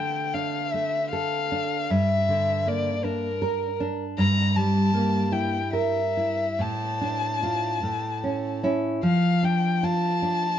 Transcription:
Already playing: D3 A3 G5
0.34 D4 F5
0.73 A3 E5
1.12 A4 F5
1.52 D4
1.90 G2 E5
2.29 D3
2.66 A#3 D5
3.04 D4 A#4
3.42 A#4
3.80 D4
4.18 G2 A#5
4.56 G3 A5
4.94 A#3
5.32 E4 G5
5.73 A#4 E5
6.17 E4
6.59 A2 A5
7.01 D4
7.42 D4 F4
7.83 A2
8.24 C#4
8.63 C#4 E4
9.03 F3 F5
9.43 D4 G5
9.83 F4 A5
10.22 D4

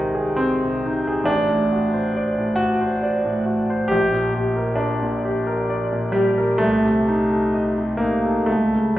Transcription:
Already playing: C2 C3 D#3 G#3 D#4 G#4 C5
0.15 G#4
0.36 C4 C5
0.64 C3
0.86 D#4
1.07 G#4
1.24 A1 D4
1.50 A2
1.73 F#4
1.93 C5
2.16 D5
2.38 A2
2.56 F#4
2.81 C5
3.03 D5
3.25 A2
3.46 F#4
3.70 C5
3.88 A#1 G4
4.12 A#2
4.34 G4
4.56 A#4
4.76 D4 D5
5.03 A#2
5.25 G4
5.47 A#4
5.70 D5
5.92 A#2
6.12 G3 G4
6.38 A#4
6.58 C2 A3
6.85 C3
7.08 D#4
7.31 A4
7.54 D#5
7.78 C3
7.97 A#3 D#4
8.25 A4
8.46 C#2 A3
8.74 C#3

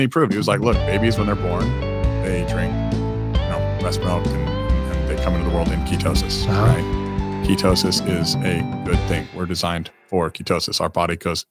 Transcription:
0.30 snare
0.40 high tom
0.52 mid tom
0.62 floor tom
0.73 G1 G2 D3 G3 A3 D4 G4 A4 D5, kick, ride
0.95 G1
1.16 G1 G3 D4 G4 A4, ride
1.38 G1 G3 D4 G4 A4
1.60 C2 G3 D4 G4 A4 B4, snare, ride
1.82 G1 C#5
2.03 A1 A2 E3 A3 C#4 E4 A4, kick, ride
2.26 A1, ride
2.47 A1 A3 C#4 E4 A4 G5, ride
2.70 A1 A3 C#4 E4 A4 E5
2.91 A1 A3 C#4 E4 A4, snare, ride
3.13 A1 A3 C#4 E4 A4
3.35 G1 G2 D3 G3 A3 D4 G4 A4 D5, kick, ride
3.58 G1
3.79 G1 G3 D4 G4 A4, ride
4.02 G1 B4
4.24 C2 G3 D4 G4 A4, snare, ride
4.46 G1 G3 D4 G4 A4 C5
4.69 C2 C3 E3 G3 C4 D4 E4 G4, kick, ride
4.92 C2, ride
5.15 C2 G3 C4 D4 G4 E5, ride
5.34 G5
5.40 C2 G3 C4 D4 G4
5.49 E5
5.66 C2 G3 C4 D4 G4 G5, snare, ride
5.90 F#1, snare
6.07 floor tom
6.13 G1 G2 D3 D4 G4, kick, crash
6.17 G3 B3 D4 G4
6.22 G4
6.41 A5, kick, crash
6.55 crash
6.67 B5, kick, crash
6.81 crash
6.93 kick, crash
7.06 crash
7.18 A5, kick, crash
7.32 crash
7.44 B5, kick, crash
7.57 crash
7.69 A5, kick, crash
7.84 snare
7.96 E5, snare
8.08 high tom
8.21 G5, high tom
8.34 mid tom
8.47 mid tom
8.59 mid tom
8.72 mid tom
8.85 floor tom
8.92 G1 G2 D3 G3 D4 G4 G5, kick, snare, crash
8.98 B3 D4 G4

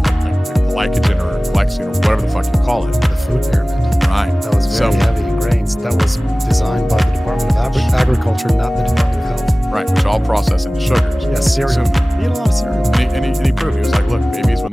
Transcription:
Already playing: D#2 C#3 A#3 D#4 F#4
0.06 F#5, kick, clap, shaker
0.20 D#4, shaker
0.31 F#2 D#5
0.45 shaker
0.55 A#3 C#4 F#4 A#4 D#5, kick, shaker
0.70 shaker
0.80 D#1
0.94 D#2, mid tom, shaker
1.05 C#5, kick, clap, shaker
1.19 G#4, shaker
1.30 D#1 F#4
1.44 shaker
1.55 A#3, kick, mid tom, shaker
1.69 shaker
1.79 A#4
1.93 F#2 C#4, shaker
2.04 C#5, kick, clap, shaker
2.18 A#1 D#4, mid tom, shaker
2.29 F5
2.44 shaker
2.54 C#2 C#4 F4 C5 D#5, kick, shaker
2.69 shaker
2.79 G#1
2.93 C#2 D#5, mid tom, shaker
3.04 kick, clap, shaker
3.18 C#5, shaker
3.28 G#1 G#4 D#5
3.42 C#5, shaker
3.53 F4 F5, kick, shaker
3.68 shaker
3.78 C#2, mid tom
3.92 C#4, kick, shaker
4.03 kick, clap, shaker
4.17 C#4, shaker
4.27 F2 D#5
4.42 shaker
4.52 G#3 C#4 F4 C5 D#5 F5, kick, shaker
4.67 shaker
4.77 G#1
4.91 C#2, mid tom, shaker
5.02 C5, kick, clap, shaker
5.16 F4, shaker
5.26 G#1 F4
5.41 shaker
5.51 G#3, kick, mid tom, shaker
5.66 shaker
5.76 G#4
5.90 F2 C4, shaker
6.01 C5, kick, clap, shaker
6.15 G#1 C#4, mid tom, shaker
6.26 F#5
6.40 shaker
6.50 D#2 A#3 C#4 D#4 F#4 A#4 D#5, kick, shaker
6.65 shaker
6.75 D#1
6.89 D#2 F#5, mid tom, shaker
7.00 kick, clap, shaker
7.14 D#5, shaker
7.25 D#1 A#4 G#5
7.39 D#5, shaker
7.50 F#4, kick, shaker
7.64 shaker
7.74 D#2, mid tom
7.89 D#4, kick, shaker
7.99 F#5, kick, clap, shaker
8.13 D#4, shaker
8.18 G#5
8.24 F#2 F#5
8.38 shaker
8.49 A#3 C#4 F#4 A#4 D#5, kick, shaker
8.63 shaker
8.74 D#1
8.88 D#2, mid tom, shaker
8.98 C#5, kick, clap, shaker
9.13 G#4, shaker
9.23 D#1 F#4
9.38 shaker
9.48 A#3, kick, mid tom, shaker
9.63 shaker
9.73 A#4
9.87 F#2 C#4, shaker
9.98 C#5, kick, clap, shaker
10.12 A#1 D#4, mid tom, shaker
10.22 F5
10.37 shaker
10.47 C#2 C#3 C#4 D#4 F4 C5 D#5, kick, shaker
10.62 shaker
10.72 G#1
10.86 C#2 D#5, mid tom, shaker
10.96 kick, clap, shaker
11.11 C#5, shaker
11.22 G#1 G#4 D#5
11.36 C#5, shaker
11.46 F4 F5, kick, shaker
11.61 shaker
11.71 C#2, mid tom
11.85 C#4, kick, shaker
11.96 kick, clap, shaker
12.10 C#4, shaker
12.21 F2 D#5
12.35 shaker
12.45 G#3 C#4 F4 C5 D#5 F5, kick, shaker
12.60 shaker
12.70 G#1
12.84 C#2, mid tom, shaker
12.95 C5, kick, clap, shaker
13.09 F4, shaker
13.20 G#1 F4
13.34 shaker
13.44 G#3, kick, mid tom, shaker
13.59 clap, shaker
13.69 C#2 G#4
13.83 C4 C#4 F4 C5 F5, shaker
13.94 C5, kick, clap, shaker
14.08 C#4, mid tom, shaker
14.20 F#5
14.34 shaker
14.43 D#2 A#3 C#4 D#4 F#4 A#4 D#5, kick, low bongo, muted conga, low conga, shaker
14.58 shaker

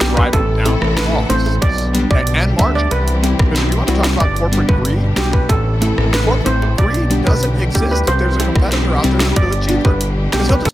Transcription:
Already playing: B2 D3 G3 D4 G4
0.00 B1 G3 B3 D4 G4, cross-stick, snare, closed hi-hat
0.17 B4, kick
0.33 A1 C3 E3 A3 E4 A4, kick, closed hi-hat, high bongo
0.65 A3 C4 E4 A4, closed hi-hat, high bongo
0.81 A1, cross-stick
0.97 B4, cross-stick, snare, closed hi-hat
1.29 A1 A3 C4 E4 A4 C5, closed hi-hat, low bongo
1.46 high bongo
1.62 B1 B2 D3 G3 D4 G4 D5, kick, closed hi-hat, high bongo
1.78 closed hi-hat
1.93 G3 B3 D4 G4, closed hi-hat
2.11 B1 D5, kick
2.27 closed hi-hat
2.58 D2 G3 B3 D4 G4 E5, kick, closed hi-hat
2.75 D5
2.91 C2 E3 C4 E4 B4, closed hi-hat, high bongo
3.08 closed hi-hat
3.23 G3 C4 E4 G4, closed hi-hat, high bongo
3.39 B1, kick, cross-stick
3.56 snare, closed hi-hat
3.72 closed hi-hat
3.87 C2 G3 C4 E4 F#4, closed hi-hat, low bongo
4.04 cross-stick, snare, high bongo
4.20 G1 B2 D3 G3 D4 D5, kick, closed hi-hat, high bongo
4.36 closed hi-hat
4.52 G3 B3 D4 G4, closed hi-hat
4.69 G1 B4, kick
4.85 closed hi-hat
5.16 B1 G3 B3 D4 F#4 G4, cross-stick, snare, closed hi-hat
5.33 B4, kick
5.49 A1 C3 E3 A3 E4 A4, kick, closed hi-hat, high bongo
5.81 A3 C4 E4 A4, closed hi-hat, high bongo
5.98 A1, cross-stick
6.13 B4, cross-stick, snare, closed hi-hat
6.45 A1 A3 C4 E4 C5, closed hi-hat, low bongo
6.62 high bongo
6.78 B1 B2 D3 G3 D4 G4 D5, kick, closed hi-hat, high bongo
6.94 closed hi-hat
7.10 G3 B3 D4 G4, closed hi-hat
7.27 B1 B4, kick
7.43 closed hi-hat
7.74 D2 G3 B3 D4 E4 G4, kick, closed hi-hat
7.91 B4
8.07 C2 E3 C4 E4 G4 C5, closed hi-hat, high bongo
8.39 G3 C4 E4 G4, closed hi-hat, high bongo
8.56 B1, kick, cross-stick
8.72 snare, closed hi-hat
9.03 C2 G3 C4 E4 G4, closed hi-hat, low bongo
9.20 cross-stick, snare, high bongo
9.36 G1 B2 D3 D4 D5, kick, closed hi-hat, high bongo
9.52 closed hi-hat
9.68 G3 B3 D4 G4, closed hi-hat
9.85 G1 B4, kick
10.01 closed hi-hat
10.33 B1 G3 B3 D4 G4 A4, cross-stick, snare, closed hi-hat
10.49 B4, kick
10.65 A1 A4, kick, closed hi-hat, high bongo

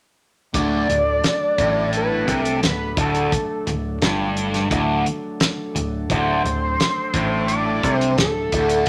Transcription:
0.54 D1 D2 F#3 A3 D4 A4 D5, kick, closed hi-hat
0.89 D1 D2, closed hi-hat
1.24 snare, closed hi-hat
1.58 A1 A2, kick, closed hi-hat
1.93 closed hi-hat
1.97 B4
2.27 C2 C3, kick, closed hi-hat
2.45 A4, closed hi-hat
2.62 D1 D2 B4, snare, closed hi-hat
2.97 D1 D2 A4, kick, closed hi-hat
3.15 closed hi-hat
3.32 muted distorted electric guitar stroke, kick, closed hi-hat
3.67 D1 D2, closed hi-hat
4.02 G1 G2, snare, closed hi-hat
4.37 closed hi-hat
4.54 snare, closed hi-hat
4.70 D1 D2, kick, closed hi-hat
5.06 closed hi-hat
5.40 snare, closed hi-hat
5.75 D1 D2, closed hi-hat
6.10 D1 D2 C5, kick, closed hi-hat
6.44 D1 D2, closed hi-hat
6.80 snare, closed hi-hat
7.14 A1 A2, kick, closed hi-hat
7.47 D5, closed hi-hat
7.83 C2 C3, kick, closed hi-hat
7.96 C5
8.01 closed hi-hat
8.17 D1 D2 A4, snare, closed hi-hat
8.52 D1 D2, kick, closed hi-hat
8.69 closed hi-hat

